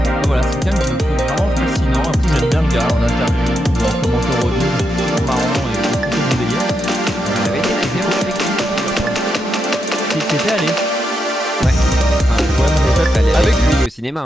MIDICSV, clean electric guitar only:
0, 0, Header, 1, 2, 480
1, 0, Start_track
1, 0, Tempo, 379747
1, 1261, Time_signature, 4, 2, 24, 8
1, 17518, End_track
2, 0, Start_track
2, 0, Title_t, "Clean electric guitar"
2, 0, Program_c, 0, 27
2, 36, Note_on_c, 0, 51, 92
2, 48, Note_on_c, 0, 58, 86
2, 61, Note_on_c, 0, 60, 82
2, 74, Note_on_c, 0, 62, 86
2, 86, Note_on_c, 0, 67, 102
2, 1221, Note_off_c, 0, 51, 0
2, 1227, Note_off_c, 0, 58, 0
2, 1233, Note_off_c, 0, 60, 0
2, 1237, Note_on_c, 0, 51, 70
2, 1239, Note_off_c, 0, 62, 0
2, 1246, Note_off_c, 0, 67, 0
2, 1249, Note_on_c, 0, 58, 66
2, 1262, Note_on_c, 0, 60, 62
2, 1274, Note_on_c, 0, 62, 61
2, 1287, Note_on_c, 0, 67, 79
2, 1941, Note_off_c, 0, 51, 0
2, 1947, Note_off_c, 0, 58, 0
2, 1954, Note_off_c, 0, 60, 0
2, 1955, Note_on_c, 0, 51, 93
2, 1960, Note_off_c, 0, 62, 0
2, 1966, Note_off_c, 0, 67, 0
2, 1968, Note_on_c, 0, 58, 90
2, 1980, Note_on_c, 0, 60, 88
2, 1993, Note_on_c, 0, 62, 88
2, 2005, Note_on_c, 0, 67, 107
2, 3140, Note_off_c, 0, 51, 0
2, 3147, Note_off_c, 0, 58, 0
2, 3153, Note_off_c, 0, 60, 0
2, 3155, Note_on_c, 0, 53, 69
2, 3159, Note_off_c, 0, 62, 0
2, 3165, Note_off_c, 0, 67, 0
2, 3169, Note_on_c, 0, 58, 66
2, 3181, Note_on_c, 0, 60, 65
2, 3194, Note_on_c, 0, 62, 66
2, 3206, Note_on_c, 0, 69, 78
2, 3860, Note_off_c, 0, 53, 0
2, 3867, Note_off_c, 0, 58, 0
2, 3873, Note_off_c, 0, 60, 0
2, 3875, Note_on_c, 0, 53, 98
2, 3880, Note_off_c, 0, 62, 0
2, 3886, Note_off_c, 0, 69, 0
2, 3887, Note_on_c, 0, 58, 90
2, 3899, Note_on_c, 0, 60, 86
2, 3912, Note_on_c, 0, 62, 86
2, 3925, Note_on_c, 0, 69, 107
2, 5060, Note_off_c, 0, 53, 0
2, 5066, Note_off_c, 0, 58, 0
2, 5072, Note_off_c, 0, 60, 0
2, 5073, Note_on_c, 0, 53, 70
2, 5079, Note_off_c, 0, 62, 0
2, 5085, Note_off_c, 0, 69, 0
2, 5086, Note_on_c, 0, 58, 65
2, 5099, Note_on_c, 0, 60, 63
2, 5112, Note_on_c, 0, 62, 67
2, 5125, Note_on_c, 0, 69, 81
2, 5779, Note_off_c, 0, 53, 0
2, 5786, Note_off_c, 0, 58, 0
2, 5792, Note_off_c, 0, 60, 0
2, 5795, Note_on_c, 0, 53, 97
2, 5798, Note_off_c, 0, 62, 0
2, 5805, Note_off_c, 0, 69, 0
2, 5807, Note_on_c, 0, 58, 90
2, 5820, Note_on_c, 0, 60, 87
2, 5833, Note_on_c, 0, 62, 88
2, 5845, Note_on_c, 0, 69, 107
2, 6505, Note_off_c, 0, 53, 0
2, 6511, Note_off_c, 0, 58, 0
2, 6517, Note_off_c, 0, 60, 0
2, 6524, Note_off_c, 0, 62, 0
2, 6526, Note_on_c, 0, 53, 93
2, 6530, Note_off_c, 0, 69, 0
2, 6532, Note_on_c, 0, 58, 83
2, 6539, Note_on_c, 0, 60, 83
2, 6545, Note_on_c, 0, 62, 79
2, 6551, Note_on_c, 0, 70, 98
2, 6634, Note_off_c, 0, 53, 0
2, 6641, Note_off_c, 0, 58, 0
2, 6644, Note_off_c, 0, 60, 0
2, 6648, Note_off_c, 0, 62, 0
2, 6649, Note_on_c, 0, 53, 77
2, 6651, Note_off_c, 0, 70, 0
2, 6656, Note_on_c, 0, 58, 70
2, 6662, Note_on_c, 0, 60, 69
2, 6669, Note_on_c, 0, 62, 71
2, 6675, Note_on_c, 0, 69, 82
2, 6986, Note_off_c, 0, 53, 0
2, 6990, Note_off_c, 0, 58, 0
2, 6992, Note_off_c, 0, 60, 0
2, 6995, Note_on_c, 0, 55, 64
2, 6996, Note_off_c, 0, 62, 0
2, 6999, Note_off_c, 0, 69, 0
2, 7008, Note_on_c, 0, 58, 61
2, 7021, Note_on_c, 0, 62, 59
2, 7033, Note_on_c, 0, 65, 58
2, 7046, Note_on_c, 0, 69, 73
2, 7700, Note_off_c, 0, 55, 0
2, 7707, Note_off_c, 0, 58, 0
2, 7713, Note_off_c, 0, 62, 0
2, 7715, Note_on_c, 0, 55, 89
2, 7719, Note_off_c, 0, 65, 0
2, 7726, Note_off_c, 0, 69, 0
2, 7728, Note_on_c, 0, 58, 81
2, 7741, Note_on_c, 0, 62, 82
2, 7753, Note_on_c, 0, 65, 80
2, 7766, Note_on_c, 0, 69, 99
2, 7940, Note_off_c, 0, 55, 0
2, 7953, Note_off_c, 0, 58, 0
2, 7955, Note_on_c, 0, 55, 64
2, 7962, Note_off_c, 0, 62, 0
2, 7968, Note_on_c, 0, 58, 59
2, 7969, Note_off_c, 0, 65, 0
2, 7975, Note_off_c, 0, 69, 0
2, 7980, Note_on_c, 0, 62, 56
2, 7993, Note_on_c, 0, 65, 59
2, 8660, Note_off_c, 0, 55, 0
2, 8667, Note_off_c, 0, 58, 0
2, 8673, Note_off_c, 0, 62, 0
2, 8675, Note_on_c, 0, 55, 87
2, 8679, Note_off_c, 0, 65, 0
2, 8687, Note_on_c, 0, 58, 81
2, 8700, Note_on_c, 0, 62, 82
2, 8713, Note_on_c, 0, 65, 84
2, 8726, Note_on_c, 0, 69, 99
2, 8899, Note_off_c, 0, 55, 0
2, 8912, Note_off_c, 0, 58, 0
2, 8914, Note_on_c, 0, 55, 69
2, 8922, Note_off_c, 0, 62, 0
2, 8928, Note_off_c, 0, 65, 0
2, 8928, Note_on_c, 0, 58, 65
2, 8935, Note_off_c, 0, 69, 0
2, 8940, Note_on_c, 0, 62, 60
2, 9620, Note_off_c, 0, 55, 0
2, 9626, Note_off_c, 0, 58, 0
2, 9633, Note_off_c, 0, 62, 0
2, 9634, Note_on_c, 0, 55, 97
2, 9647, Note_on_c, 0, 58, 86
2, 9659, Note_on_c, 0, 62, 88
2, 9671, Note_on_c, 0, 65, 86
2, 9685, Note_on_c, 0, 69, 102
2, 9859, Note_off_c, 0, 55, 0
2, 9872, Note_off_c, 0, 58, 0
2, 9874, Note_on_c, 0, 55, 67
2, 9882, Note_off_c, 0, 62, 0
2, 9887, Note_on_c, 0, 58, 60
2, 9888, Note_off_c, 0, 65, 0
2, 9894, Note_off_c, 0, 69, 0
2, 9899, Note_on_c, 0, 62, 64
2, 9925, Note_on_c, 0, 69, 75
2, 10580, Note_off_c, 0, 55, 0
2, 10586, Note_off_c, 0, 58, 0
2, 10592, Note_off_c, 0, 62, 0
2, 10595, Note_on_c, 0, 55, 92
2, 10605, Note_off_c, 0, 69, 0
2, 10607, Note_on_c, 0, 57, 86
2, 10620, Note_on_c, 0, 62, 90
2, 10632, Note_on_c, 0, 65, 87
2, 10645, Note_on_c, 0, 69, 106
2, 10821, Note_off_c, 0, 55, 0
2, 10836, Note_off_c, 0, 57, 0
2, 10836, Note_on_c, 0, 55, 71
2, 10842, Note_off_c, 0, 62, 0
2, 10848, Note_off_c, 0, 65, 0
2, 10849, Note_on_c, 0, 57, 68
2, 10854, Note_off_c, 0, 69, 0
2, 10862, Note_on_c, 0, 62, 65
2, 10874, Note_on_c, 0, 65, 65
2, 10886, Note_on_c, 0, 69, 75
2, 11300, Note_off_c, 0, 55, 0
2, 11312, Note_off_c, 0, 57, 0
2, 11315, Note_on_c, 0, 55, 74
2, 11323, Note_off_c, 0, 62, 0
2, 11327, Note_on_c, 0, 57, 71
2, 11329, Note_off_c, 0, 65, 0
2, 11335, Note_off_c, 0, 69, 0
2, 11340, Note_on_c, 0, 62, 71
2, 11353, Note_on_c, 0, 65, 68
2, 11365, Note_on_c, 0, 69, 85
2, 11781, Note_off_c, 0, 55, 0
2, 11796, Note_off_c, 0, 57, 0
2, 11796, Note_on_c, 0, 55, 74
2, 11802, Note_off_c, 0, 62, 0
2, 11809, Note_off_c, 0, 65, 0
2, 11809, Note_on_c, 0, 57, 67
2, 11815, Note_off_c, 0, 69, 0
2, 11822, Note_on_c, 0, 62, 67
2, 11834, Note_on_c, 0, 65, 66
2, 11846, Note_on_c, 0, 69, 79
2, 12262, Note_off_c, 0, 55, 0
2, 12274, Note_off_c, 0, 57, 0
2, 12277, Note_on_c, 0, 55, 74
2, 12283, Note_off_c, 0, 62, 0
2, 12289, Note_off_c, 0, 65, 0
2, 12289, Note_on_c, 0, 57, 70
2, 12295, Note_off_c, 0, 69, 0
2, 12301, Note_on_c, 0, 62, 68
2, 12314, Note_on_c, 0, 65, 69
2, 12327, Note_on_c, 0, 69, 83
2, 12741, Note_off_c, 0, 55, 0
2, 12753, Note_off_c, 0, 57, 0
2, 12756, Note_on_c, 0, 55, 74
2, 12763, Note_off_c, 0, 62, 0
2, 12769, Note_off_c, 0, 65, 0
2, 12769, Note_on_c, 0, 57, 65
2, 12775, Note_off_c, 0, 69, 0
2, 12782, Note_on_c, 0, 62, 67
2, 12794, Note_on_c, 0, 65, 72
2, 12807, Note_on_c, 0, 69, 80
2, 12982, Note_off_c, 0, 55, 0
2, 12996, Note_off_c, 0, 57, 0
2, 12997, Note_on_c, 0, 55, 77
2, 13003, Note_off_c, 0, 62, 0
2, 13009, Note_off_c, 0, 65, 0
2, 13009, Note_on_c, 0, 57, 72
2, 13015, Note_off_c, 0, 69, 0
2, 13022, Note_on_c, 0, 62, 71
2, 13034, Note_on_c, 0, 65, 70
2, 13047, Note_on_c, 0, 69, 88
2, 13221, Note_off_c, 0, 55, 0
2, 13234, Note_off_c, 0, 57, 0
2, 13236, Note_on_c, 0, 55, 79
2, 13243, Note_off_c, 0, 62, 0
2, 13249, Note_off_c, 0, 65, 0
2, 13249, Note_on_c, 0, 57, 71
2, 13255, Note_off_c, 0, 69, 0
2, 13261, Note_on_c, 0, 62, 71
2, 13274, Note_on_c, 0, 65, 71
2, 13286, Note_on_c, 0, 69, 84
2, 13461, Note_off_c, 0, 55, 0
2, 13476, Note_off_c, 0, 57, 0
2, 13476, Note_on_c, 0, 55, 74
2, 13483, Note_off_c, 0, 62, 0
2, 13489, Note_off_c, 0, 65, 0
2, 13489, Note_on_c, 0, 57, 70
2, 13495, Note_off_c, 0, 69, 0
2, 13502, Note_on_c, 0, 62, 69
2, 13514, Note_on_c, 0, 65, 70
2, 13527, Note_on_c, 0, 69, 84
2, 13710, Note_off_c, 0, 55, 0
2, 13717, Note_off_c, 0, 57, 0
2, 13723, Note_off_c, 0, 62, 0
2, 13729, Note_off_c, 0, 65, 0
2, 13736, Note_off_c, 0, 69, 0
2, 17518, End_track
0, 0, End_of_file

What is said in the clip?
Enfin voilà, c'est quelqu'un que je trouve vraiment fascinant. En plus, j'aime bien le gars en interview ou en commentaire audio. Je le trouve toujours marrant et, et plutôt bon délire. Bah, J'avais été à la séance avec lui, figure-toi. Tu étais allé? Ouais. Enfin, je, Ouais, moi, j'avais pas- suis pas allé avec, Avec lui, lui. au cinéma.